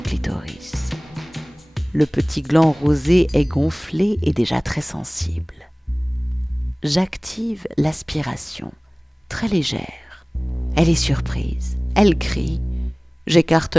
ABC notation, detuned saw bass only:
X:1
M:4/4
L:1/16
Q:"Swing 16ths" 1/4=70
K:Em
V:1 name="Detuned saw bass" clef=bass
B,,, z2 B,,, z8 z2 B,,, A,,, | E,, z2 E,, z4 E,, z2 B,,,3 B,,, z | z16 | B,,,12 z4 |]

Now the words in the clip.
clitoris. Le petit gland rosé est gonflé et déjà très sensible. J'active l'aspiration, très légère. Elle est surprise, elle crie. J'écarte